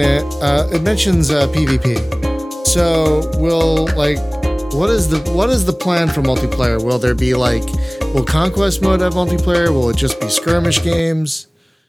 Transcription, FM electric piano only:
0.02 0.37 D#4 loud
0.02 0.37 F4 loud
0.02 0.37 G#4 loud
0.02 0.38 C5 loud
0.46 0.79 D#4 medium
0.46 0.79 F4 medium
0.46 0.79 G#4 medium
0.46 0.80 C5 loud
0.85 1.31 D#4 medium
0.85 1.31 F4 medium
0.85 1.32 G#4 medium
0.85 1.32 A#4 medium
1.40 2.08 D#4 medium
1.40 2.09 F4 medium
1.40 2.09 G#4 medium
1.40 2.09 C5 loud
2.22 2.91 C#4 loud
2.22 2.91 D#4 loud
2.22 2.92 G#4 loud
2.22 2.92 C5 loud
3.05 3.51 C#4 medium
3.05 3.52 D#4 medium
3.05 3.52 G#4 medium
3.05 3.53 D#5 loud
3.60 4.28 C#4 medium
3.60 4.29 D#4 medium
3.60 3.89 G#4 medium
3.60 3.89 C#5 loud
4.05 4.16 F4 medium
4.05 4.16 C#5 medium
4.17 4.32 G#4 medium
4.17 4.32 F5 medium
4.33 4.44 C5 medium
4.33 4.58 G#5 medium
4.43 4.77 D#4 loud
4.43 4.78 F4 loud
4.43 4.78 G#4 loud
4.43 4.78 C5 loud
4.86 5.19 D#4 medium
4.86 5.19 F4 medium
4.86 5.19 G#4 medium
4.86 5.20 C5 loud
5.25 5.71 D#4 medium
5.25 5.72 F4 medium
5.25 5.72 G#4 medium
5.25 5.73 C5 medium
5.81 6.08 C5 medium
5.81 6.07 G#5 medium
6.09 6.24 G#4 medium
6.09 6.24 F5 medium
6.25 6.51 D#5 medium
6.35 7.25 C#4 medium
6.35 7.25 D#4 medium
6.35 7.25 G#4 medium
6.35 7.26 C5 loud
7.45 7.92 C#4 loud
7.45 7.92 D#4 medium
7.45 7.92 G#4 medium
7.45 7.93 C5 loud
8.00 8.69 C#4 medium
8.00 8.69 D#4 medium
8.00 8.69 G#4 medium
8.00 8.70 A#4 loud
8.83 9.17 D#4 loud
8.83 9.18 F4 loud
8.83 9.18 G#4 loud
8.83 9.18 C5 loud
9.26 9.59 D#4 medium
9.26 9.59 F4 medium
9.26 9.60 G#4 medium
9.26 9.60 C5 loud
9.66 10.12 D#4 medium
9.66 10.12 F4 medium
9.66 10.13 G#4 medium
9.66 10.13 C5 loud
10.20 10.89 D#4 medium
10.20 10.89 F4 medium
10.20 10.90 G#4 medium
10.20 10.90 D#5 medium

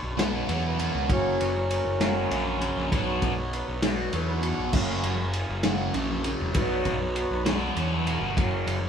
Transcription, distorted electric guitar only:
0.17 0.46 B2 medium
0.17 0.47 F#3 medium
0.17 0.47 B3 medium
0.47 0.79 B2 medium
0.47 0.78 F#3 medium
0.47 0.78 B3 medium
0.79 1.10 B2 medium
0.79 1.10 F#3 medium
0.79 1.10 B3 medium
1.11 1.50 F#2 medium
1.11 1.50 C#3 loud
1.11 1.50 F#3 loud
2.00 2.29 F#2 medium
2.00 2.29 C#3 medium
2.00 2.30 F#3 medium
2.30 2.61 F#2 medium
2.30 2.60 C#3 medium
2.30 2.59 F#3 medium
2.61 2.92 F#2 medium
2.61 2.92 C#3 medium
2.61 2.92 F#3 medium
2.92 3.32 B2 medium
2.92 3.32 F#3 medium
2.92 3.33 B3 medium
3.84 4.13 B2 medium
3.84 4.13 F#3 medium
3.84 4.14 B3 medium
4.14 4.43 B2 medium
4.14 4.42 F#3 medium
4.14 4.42 B3 medium
4.43 4.73 B2 medium
4.43 4.73 F#3 medium
4.43 4.74 B3 medium
4.73 5.13 F#2 medium
4.73 5.13 C#3 medium
4.73 5.14 F#3 loud
5.64 5.92 F#2 medium
5.64 5.93 C#3 medium
5.64 5.94 F#3 medium
5.94 6.25 F#2 medium
5.94 6.24 C#3 medium
5.94 6.23 F#3 medium
6.24 6.56 F#2 medium
6.24 6.53 C#3 medium
6.24 6.53 F#3 medium
6.53 6.94 B2 medium
6.53 6.94 F#3 medium
6.53 6.94 B3 medium
7.46 7.74 B2 medium
7.46 7.74 F#3 loud
7.46 7.75 B3 loud
7.75 8.05 B2 medium
7.75 8.05 F#3 medium
7.75 8.05 B3 medium
8.06 8.37 B2 medium
8.06 8.37 F#3 medium
8.06 8.37 B3 medium
8.37 8.76 F#2 medium
8.37 8.77 C#3 medium
8.37 8.77 F#3 medium

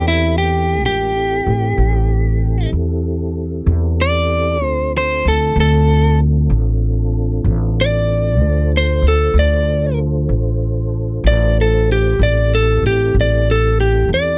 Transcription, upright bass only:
0.00 0.83 E2 medium
0.83 1.42 A1 medium
1.47 1.75 A1 medium
1.78 2.68 A1 medium
2.73 3.63 E2 medium
3.66 4.61 E2 medium
4.61 5.20 D2 loud
5.25 5.54 D2 medium
5.56 6.46 D2 loud
6.50 7.41 A1 medium
7.44 8.39 A1 medium
8.39 8.99 D2 loud
9.02 9.32 D2 medium
9.34 10.25 D2 loud
10.29 11.20 A1 medium
11.24 12.15 A1 medium
12.19 12.78 A1 loud
12.83 13.12 A1 medium
13.14 14.05 A1 medium
14.09 14.38 E2 medium

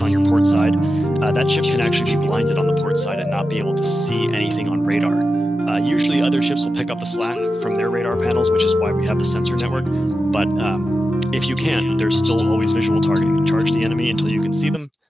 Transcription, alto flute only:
0.00 0.79 D4 loud
0.77 1.05 D#4 medium
1.03 1.82 G4 medium
1.80 2.08 F4 loud
2.07 2.32 G4 medium
2.31 2.59 A#4 medium
2.57 2.90 A4 medium
2.88 3.02 A#4 medium
3.01 3.14 C5 medium
3.12 3.21 D5 medium
3.19 3.27 D#5 medium
3.26 3.35 D5 medium
3.33 3.40 C5 medium
3.39 3.49 A#4 medium
3.48 3.59 A4 medium
3.58 4.08 G4 medium
4.09 4.35 F4 medium
4.34 4.59 D#4 medium
4.57 5.57 D4 medium
5.58 6.82 D4 medium
7.12 7.38 F4 medium
7.36 7.63 A4 medium
7.62 8.14 G4 medium
8.12 8.86 A4 medium
8.84 9.09 G4 medium
9.10 9.87 F4 medium
9.86 10.12 D#4 medium
10.10 10.36 D4 medium
10.35 10.61 D#4 medium
10.60 10.88 F4 medium
10.86 11.11 D#4 medium
11.10 11.62 F4 medium
11.61 14.76 E4 medium

